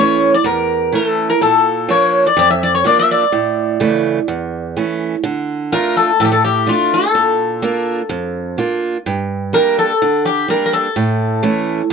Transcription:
Already playing: E3 A3 C#4 C#5
0.34 D5
0.44 E2 A#4
0.92 E3 A3 C#4 A4
1.30 A#4
1.41 A#2 A4
1.89 F3 A#3 D4 C#5
2.27 D5
2.37 F2 D5
2.51 E5
2.63 D5
2.75 C#5
2.84 F3 A#3 D4 D5
2.99 E5
3.11 D5
3.32 A2
3.80 C#3 E3 A3
4.28 E2
4.77 E3 A3 C#4
5.24 D3
5.72 A3 D4 F4 A#4
5.97 A4
6.20 A2 A4
6.25 G4
6.32 A4
6.45 G4
6.67 A3 D4 F4
6.94 A4
7.15 A#2
7.62 A#3 D4 F4
8.09 F2
8.58 A#3 D4 F4
9.06 G2
9.53 G3 A#3 D4 A#4
9.79 A4
10.02 D3
10.25 G4
10.48 G3 A#3 D4 A#4
10.66 A#4
10.73 A4
10.96 A2
11.43 E3 A3 C#4

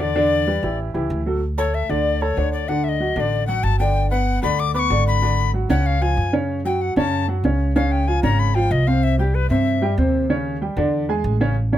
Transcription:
Already playing: E2
0.00 D3 D4 D5
0.16 D3 D4 D5
0.47 G3 G4 B4
0.63 A1 E3 E4 G4
0.94 C#2 E3 E4 G4
1.10 D2
1.26 F#3 F#4 A4
1.58 A3 A4 C#5 A5
1.74 E5
1.89 D2 D3 D4 D5
2.21 A3 A4 C#5 A5
2.37 D2 D3 D4 C#5
2.53 D5
2.69 D3 D4 D5 F#5
2.84 E5
2.89 D#5
3.00 F#3 F#4 F#5
3.16 A1 D3 D4 D5 D#5
3.20 D5
3.47 F#3 F#4 F#5
3.63 G1 A5
3.79 D3 D4 D5 G5
4.11 B3 B4 F#5 B5
4.43 D2 D3 D4 D5 B5
4.60 D6
4.74 B3 B4 B5 D6
4.79 C#6
4.90 G#1 D3 D4 D5
5.07 B5
5.22 D3 D4 D5
5.54 F#3 F#4 F#5
5.69 C#2 C#3 C#4 C#5 F#5
5.86 F5
6.01 F3 F4 F5 G#5
6.17 F#2
6.33 C#3 C#4 C#5
6.65 F#3 F#4 F#5 G5
6.81 F#5
6.96 F#2 C#3 C#4 C#5 A5
7.28 F#3 F#4 F#5
7.44 C#2 C#3 C#4 C#5
7.76 C#3 C#4 C#5 F5
7.92 G5
8.07 F3 F4 F5 G#5
8.23 G#1 C#3 C#4 C#5 A#5
8.39 B5
8.55 F3 F4 F5 G5
8.71 C2 D#5
8.87 C3 C4 C5 F5
9.03 E5
9.19 G3 G4 G5
9.35 B4
9.50 G2 C3 C4 C5 E5
9.82 G3 G4 G5
9.98 D#2 C3 C4 C5
10.29 C#3 C#4 C#5
10.61 G3 G4 G5
10.77 E2 D3 D4 D5
11.09 G#3 G#4 G#5
11.24 A1
11.40 C#3 C#4 C#5
11.72 C#3 C#4 C#5

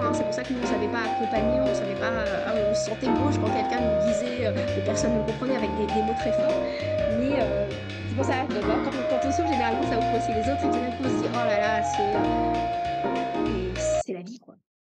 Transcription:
Already playing: G2
0.01 F3 A#3 D#4 A4, ride
0.14 C2, ride
0.44 hi-hat pedal, ride
0.55 snare
0.62 G3 C4 F4 A#4, snare, ride
0.75 G1
1.04 G5, hi-hat pedal, ride
1.23 ride
1.35 C2 A3 D4 G4 C5 D#5, ride
1.65 G3 C4 F4 G4, hi-hat pedal, ride
1.84 ride
1.96 G1 C5, ride
2.14 D5, kick
2.26 hi-hat pedal, ride
2.36 snare
2.47 D#5, snare
2.56 C2, ride
2.86 hi-hat pedal, ride
3.04 F3 A#3 D#4 A4, ride
3.15 G2, ride
3.46 G3 C4 F4 A#4 G5, hi-hat pedal, ride
3.65 ride
3.77 D#2 D#5, ride
4.07 C#2 D5, hi-hat pedal, ride
4.26 snare, ride
4.37 G2 C5
4.54 D5, snare
4.67 G2, hi-hat pedal, ride
4.86 D3 A3 G4 C5 D#5, ride
4.98 C2, ride
5.28 hi-hat pedal, ride
5.46 A3 D4 G4 C5, muted upright bass stroke, ride
5.58 D#2, ride
5.88 G5, hi-hat pedal, ride
6.07 ride
6.19 C2 D#5, ride
6.38 snare
6.49 G3 C4 F4 A#4 D5, hi-hat pedal, ride
6.69 muted upright bass stroke
6.79 G1 D#5, ride
6.97 D5, kick, ride
7.10 A#1, hi-hat pedal
7.28 G3 C4 F4 A#4 C5
7.40 C2, ride
7.71 G2, hi-hat pedal, ride
7.89 ride
8.01 G1
8.20 G3 C4 F4 A#4
8.31 hi-hat pedal
8.49 snare
8.61 A#1 F3 A#3 D#4 G#4, kick, crash
8.92 hi-hat pedal, ride
8.96 D#5
9.10 F5, muted upright bass stroke, ride
9.22 F1, ride
9.26 F5
9.45 G#5
9.52 G5, hi-hat pedal, ride
9.71 G3 C4 F4 A#4 F5, ride
9.82 A#1 F5, ride
10.01 ride
10.13 hi-hat pedal
10.32 F2, ride
10.43 F2, ride
10.61 F3 A#3 D#4 G#4
10.73 hi-hat pedal, ride
10.91 ride
11.03 A#1 F3 A#3 D#4 G#4, ride
11.22 snare
11.34 D#5, hi-hat pedal, ride
11.52 F5, muted upright bass stroke
11.63 F1, ride
11.83 G#5
11.94 G5, hi-hat pedal, ride
12.04 A#1
12.12 G#1 F3 A#3 D#4 A#4 F5, ride
12.23 A#1 F5, ride
12.54 hi-hat pedal, ride
12.72 muted upright bass stroke, ride
12.84 C#2, ride
13.04 G3 C4 F4 A#4
13.15 hi-hat pedal, ride
13.34 F3 A#3 D#4 G#4, ride
13.45 A#1, ride
13.75 D#5, hi-hat pedal, ride
13.94 F5, ride

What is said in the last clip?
Hein. C'est pour ça que nous, on savait pas accompagner, on savait pas, on se sentait gauche quand quelqu'un nous disait que personne ne le comprenait avec des, des mots très forts. Mais c'est pour ça que bah, quand, quand, on s'ouvre, généralement, ça ouvre aussi les autres et tout d'un coup, on se dit, oh là là, c'est, euh, c'est, la vie, quoi.